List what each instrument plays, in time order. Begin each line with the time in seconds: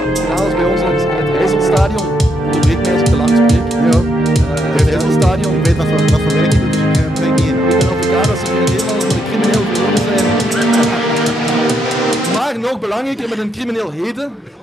Already playing: ambient pad C5
0.04 wobble bass F1, ambient pad A4
0.16 shaker
0.37 shaker
0.90 wobble bass D1
1.77 ambient pad G2 D3 A#3 G4 D5, kick, closed hi-hat, riser
1.98 closed hi-hat
2.20 kick, closed hi-hat
2.53 closed hi-hat
2.63 kick, closed hi-hat
2.85 closed hi-hat
3.06 kick, closed hi-hat
3.28 closed hi-hat
3.49 ambient pad D#2 D#3 G4 A#4, kick, closed hi-hat
3.71 closed hi-hat
3.93 kick, closed hi-hat
4.26 closed hi-hat
4.36 kick, closed hi-hat
4.57 closed hi-hat
4.79 kick, closed hi-hat
5.00 closed hi-hat
5.22 ambient pad G#2 C4 G#4 D#5, kick, closed hi-hat
5.44 closed hi-hat
5.65 kick, closed hi-hat
5.99 closed hi-hat
6.08 kick, closed hi-hat
6.30 closed hi-hat
6.52 kick, closed hi-hat
6.73 closed hi-hat
6.95 ambient pad F2 F3 A4 C5, kick, closed hi-hat
7.16 closed hi-hat
7.38 kick, closed hi-hat
7.71 closed hi-hat
7.81 kick, closed hi-hat
8.03 closed hi-hat
8.24 kick, closed hi-hat
8.46 closed hi-hat
8.67 ambient pad G2 D3 A#3 G4 D5, kick, closed hi-hat
8.79 shaker
8.89 closed hi-hat
9.01 shaker
9.10 kick, closed hi-hat
9.44 closed hi-hat
9.54 kick, closed hi-hat
9.75 closed hi-hat
9.97 kick, closed hi-hat
10.18 closed hi-hat, shaker
10.40 ambient pad D#2 D#3 A#4, kick, closed hi-hat
10.52 shaker
10.62 closed hi-hat
10.73 shaker
10.83 kick, closed hi-hat
11.16 closed hi-hat
11.26 kick, closed hi-hat
11.48 closed hi-hat
11.70 kick, closed hi-hat
11.91 closed hi-hat
12.13 ambient pad G#2 C4 G#4 D#5, kick, closed hi-hat
12.24 shaker
12.34 kick, closed hi-hat